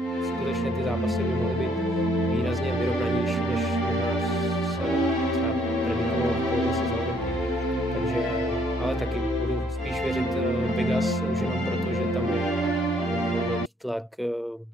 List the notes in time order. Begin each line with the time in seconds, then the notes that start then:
Already playing: F2 C4 F4 A4 C5
0.37 A#3
0.77 A3 F4 A4 C5
1.59 G3 E4
2.04 A3
2.47 D4 G4 D5
3.26 A#3 D4 G4 D5
4.78 E2 C#4 E4 G4 C#5
5.17 C4
5.56 A#3 E4 G4 C#5
6.37 C4
6.77 A#3
7.20 C2 C4 F4 A4 C5
8.07 E5
8.50 D5
8.92 E4 G4 C5
9.79 F2 C4 A4 F5
10.21 A#3 F4 C5
10.63 A3 C4 A4 F5
11.01 F4 C5
11.41 G3 C4 A4 F5
11.83 A3 F4 C5
12.24 D4 F4 G4 F5
12.63 D4 F4 D5
13.00 A#3 F4 G4 F5
13.38 D4 F4 D5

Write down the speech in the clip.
skutečně ty zápasy by mohly být výrazně vyrovnanější, než možná se třeba predikovalo v polovině sezóny. Takže, ale taky budu spíš věřit eh, Vegas už jenom proto, že tam je eh, velký tlak, eh,